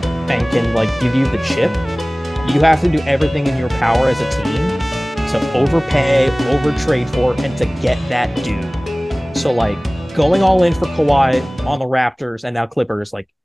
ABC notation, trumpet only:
X:1
M:4/4
L:1/16
Q:1/4=122
K:Emix
V:1 name="Trumpet"
z2 B c3 d2 B3 c B3 A | G8 z6 A B- | B4 A3 A3 G4 F2- | F12 z4 |
z16 | z16 |]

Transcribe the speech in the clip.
and can like give you the chip, you have to do everything in your power as a team to overpay, overtrade for, and to get that dude. So like going all in for Kawhi on the Raptors and now Clippers, like